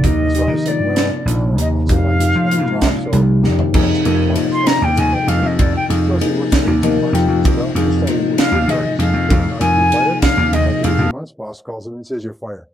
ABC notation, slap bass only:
X:1
M:6/8
L:1/16
Q:3/8=65
K:Fm
V:1 name="Slap bass" clef=bass
E,,3 E,2 G,,2 z B,,,2 E,,2 | F,,3 F,2 A,,2 z C,,2 F,, z | F,, z F,,2 z3 E,, E,, z F,, F,, | F,, z F,,2 z3 E,, E,, z F,, F,, |
F,, z F,,2 z3 E,, E,, z F,, F,, | F,, z F,,2 z3 E,, E,, z F,, F,, |]